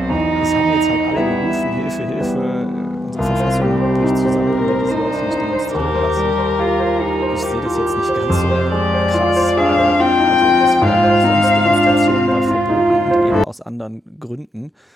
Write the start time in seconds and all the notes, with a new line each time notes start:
Already playing: B1 F#3 B3 C4 B4 C5
0.10 E2 D#4 D#5
1.16 G3 B3 E4 B4 E5
2.20 G3 B3 B4
3.18 C2 C4 F4
3.40 C5
3.61 G3 G4
3.82 C5
4.04 D#4
4.26 C5
4.47 G4 A#4
4.68 C5
4.89 D#4 C5
5.10 D4
5.31 D#4
5.53 C5
5.73 D#2 G4 A#4
5.95 C5
6.17 G3
6.38 C5
6.58 F4 G4
6.79 C5
7.01 D#4 G4
7.22 C5
7.43 G4
7.65 F4
7.86 G4
8.09 C5
8.28 F2 C5
8.51 C5
8.72 G#3 D5
8.94 C5
9.14 F4
9.36 C5
9.57 D4 G#4 F5
9.78 C5
9.99 C4 F4 G5
10.19 D#4
10.41 F4
10.61 C5
10.82 G#2 F4 F5
11.03 C5
11.23 C4 D#4
11.44 C5
11.65 D4 F4
11.86 C5
12.07 C4 F4
12.28 C5
12.48 F4
12.69 D#4
12.90 F4
13.11 C5
13.31 G2 E4 A4